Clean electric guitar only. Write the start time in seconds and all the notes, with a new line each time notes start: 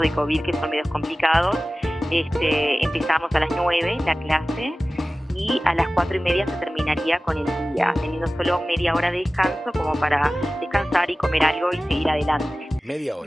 0.53 F4 A#4 D5 F5
1.52 F4 A#4 D5 F5
2.50 F4 A4 C5 F5
3.49 F4 A4 C5 F5
4.49 D#4 G4 C5 D#5
5.48 D#4 G4 C5 D#5
6.46 F4 A4 C5 F5
7.45 F4 A4 C5 F5
8.44 F4 A#4 D5 F5
9.43 F4 A#4 D5 F5
10.41 F4 A4 C5 F5
11.40 F4 A4 C5 F5
12.39 D#4 G4 C5 D#5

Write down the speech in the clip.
de COVID que son medios complicados, este, empezamos a las nueve la clase y a las cuatro y media se terminaría con el día, teniendo solo media hora de descanso como para descansar y comer algo y seguir adelante. Media hora.